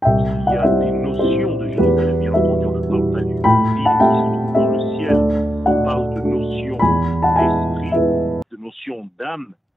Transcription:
\new Staff \with { instrumentName = "Grand piano" } { \time 3/4 \key c \lydian \tempo 4 = 107 << { <e'' g''>8. <d'' fis''>16 <c'' e''>4 <g' c''>4 | <g' b'>4 <b' e''>4. r8 | <g'' b''>8. <fis'' a''>16 <e'' g''>4 <c'' e''>4 | <a' d''>4 <d'' fis''>4. r8 |
<gis'' b''>8. <fis'' a''>16 <e'' gis''>4 <b' e''>4 | } \\ { c,4 <g c' e'>4 <g c' e'>4 | e,4 <g e' fis'>4 <g e' fis'>4 | a,4 <a c' g'>4 <a c' g'>4 | d,4 <a d' fis'>4 <a d' fis'>4 |
e,4 <gis b e'>4 <gis b e'>4 | } >> }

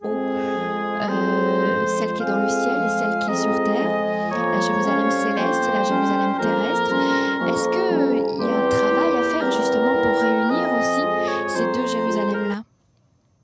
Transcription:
<<
  \new Staff \with { instrumentName = "Flute" } { \time 4/4 \key f \minor \tempo 4 = 58 r2 aes''4 bes''8 aes''8 | bes''8 f''8 g''4 bes''8 c'''8 des'''8 bes''8 | c'''8. r16 bes''8 g''8 aes''4 bes''4 | }
  \new Staff \with { instrumentName = "Oboe" } { \time 4/4 \key f \minor aes'4 c''4 f''4 ees''4 | des''4 c''4 bes'4. r8 | g'4 bes'4 ees''8. des''16 c''8. bes'16 | }
  \new Staff \with { instrumentName = "Clarinet" } { \time 4/4 \key f \minor c'8 aes8 c'8 aes8 c'8 aes8 c'8 aes8 | bes8 des'8 bes8 des'8 bes8 des'8 bes8 des'8 | c'8 e'8 c'8 e'8 c'8 f'8 c'8 f'8 | }
  \new Staff \with { instrumentName = "French horn" } { \clef bass \time 4/4 \key f \minor aes8 f8 aes8 f8 aes8 f8 aes8 f8 | f8 g8 f8 g8 f8 g8 f8 g8 | g8 bes8 g8 bes8 f8 aes8 f8 aes8 | }
  \new Staff \with { instrumentName = "Bassoon" } { \clef bass \time 4/4 \key f \minor f,4 f,4 f,4 f,4 | f,4 f,4 f,4 f,4 | e,4 e,4 f,4 f,4 | }
>>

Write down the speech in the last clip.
haut. Euh, celle qui est dans le ciel et celle qui est sur terre, la Jérusalem céleste et la Jérusalem terrestre. Est-ce que il y a un travail à faire justement pour réunir aussi ces deux Jérusalem-là?